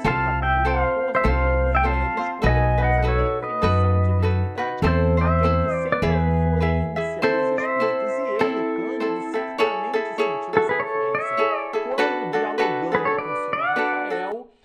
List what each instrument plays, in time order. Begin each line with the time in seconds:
0.04 upright bass C2, ukulele C4 F4 A4 C5, pedal steel guitar F5 A5
0.42 pedal steel guitar E5 G5
0.65 ukulele C4 F4 A4 C5, pedal steel guitar C5 F5
1.15 pedal steel guitar C5 E5
1.24 upright bass C2, ukulele C4 F4 A4 C5
1.28 pedal steel guitar C5 F5
1.75 pedal steel guitar E5 G5
1.83 ukulele C4 F4 A4 C5, pedal steel guitar F5
1.88 pedal steel guitar A5
2.17 ukulele C4 F4 C5
2.42 upright bass B1, ukulele D#4 F#4 A4 B4
2.47 pedal steel guitar D#5 G#5
2.78 ukulele D#4 F#4 B4
2.82 pedal steel guitar D#5 F#5
3.02 ukulele D#4 F#4 A4 B4
3.07 pedal steel guitar A4 C#5
3.43 pedal steel guitar B4 D#5
3.62 upright bass F#2, ukulele D#4 F#4 A4 B4
4.22 ukulele D#4 F#4 A4 B4
4.58 ukulele D#4 F#4 B4
4.82 upright bass E2, ukulele C4 E4 A4 C5
4.87 pedal steel guitar A4 C5
5.17 ukulele C4 E4 C5, pedal steel guitar C5
5.21 pedal steel guitar E5
5.43 ukulele C4 E4 A4 C5
5.75 pedal steel guitar D5
5.92 pedal steel guitar B4 D5
6.02 upright bass E2, ukulele E4 G#4 B4 E5, pedal steel guitar G#4 B4
6.60 ukulele E4 G#4 B4 E5
6.96 ukulele E4 G#4 E5
7.22 ukulele C4 E4 A4 C5, pedal steel guitar A4 C5
7.58 pedal steel guitar C5 E5
7.80 ukulele C4 E4 A4 C5
8.39 ukulele C4 E4 A4 C5, pedal steel guitar A4
8.44 pedal steel guitar E4
9.00 ukulele C4 E4 A4 C5
9.34 ukulele C4 E4 A4
9.58 ukulele E4 G#4 A4 C#5
9.93 ukulele E4 G#4 A4
10.18 ukulele E4 G#4 A4 C#5
10.53 ukulele E4 G#4 A4, pedal steel guitar A4
10.58 pedal steel guitar F#4
10.69 pedal steel guitar G#4 B4
10.80 pedal steel guitar A4 C#5
11.15 pedal steel guitar C#5 E5
11.37 ukulele E4 G#4 A4 C#5
11.58 pedal steel guitar D5
11.73 ukulele E4 G#4 A4
11.98 ukulele D4 F#4 A4 B4
12.33 ukulele D4 F#4 A4
12.58 ukulele D4 F#4 A4 B4
12.92 ukulele D4 F#4 A4, pedal steel guitar B4
12.96 pedal steel guitar G#4
13.05 pedal steel guitar A4 C#5
13.18 pedal steel guitar B4 D5
13.53 pedal steel guitar D5 F#5
13.76 ukulele D4 F#4 A4 B4
14.10 ukulele D4 F#4 A4